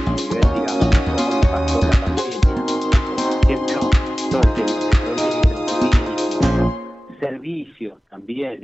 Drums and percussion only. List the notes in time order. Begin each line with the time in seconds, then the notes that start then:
0.06 closed hi-hat
0.17 open hi-hat, tambourine, maracas
0.31 closed hi-hat, tambourine, low conga, maracas
0.42 kick, closed hi-hat, tambourine, maracas
0.56 closed hi-hat, high conga
0.68 open hi-hat, tambourine, maracas
0.81 closed hi-hat, tambourine, maracas
0.93 kick, clap, closed hi-hat, tambourine, maracas
1.06 closed hi-hat
1.18 open hi-hat, tambourine, high conga, maracas
1.31 closed hi-hat, tambourine, maracas
1.43 kick, closed hi-hat, tambourine, maracas
1.56 closed hi-hat
1.68 open hi-hat, tambourine, maracas
1.81 closed hi-hat, tambourine, high conga, maracas
1.93 kick, clap, closed hi-hat, tambourine, maracas
2.06 closed hi-hat
2.17 open hi-hat, tambourine, maracas
2.31 open hi-hat, tambourine, maracas
2.42 kick, closed hi-hat, tambourine, maracas
2.56 closed hi-hat, high conga
2.68 open hi-hat, tambourine, maracas
2.82 closed hi-hat, tambourine, maracas
2.93 kick, clap, closed hi-hat, tambourine, maracas
3.07 closed hi-hat
3.18 open hi-hat, tambourine, high conga, maracas
3.31 closed hi-hat, tambourine, maracas
3.43 kick, closed hi-hat, tambourine, maracas
3.56 closed hi-hat
3.68 open hi-hat, tambourine, maracas
3.81 closed hi-hat, tambourine, high conga, maracas
3.93 kick, clap, closed hi-hat, tambourine, maracas
4.06 closed hi-hat
4.18 open hi-hat, tambourine, maracas
4.31 closed hi-hat, tambourine, low conga, maracas
4.43 kick, closed hi-hat, tambourine, maracas
4.56 clap, closed hi-hat, high conga
4.67 open hi-hat, tambourine, maracas
4.81 closed hi-hat, tambourine, maracas
4.93 kick, clap, closed hi-hat, tambourine, maracas
5.06 closed hi-hat
5.18 open hi-hat, tambourine, high conga, maracas
5.31 closed hi-hat, tambourine, maracas
5.43 kick, closed hi-hat, tambourine, maracas
5.56 closed hi-hat, maracas
5.68 open hi-hat, tambourine, maracas
5.81 closed hi-hat, tambourine, high conga, maracas
5.93 kick, clap, closed hi-hat, tambourine, maracas
6.06 closed hi-hat
6.18 open hi-hat, tambourine, maracas
6.31 open hi-hat, tambourine, maracas
6.43 snare, ride bell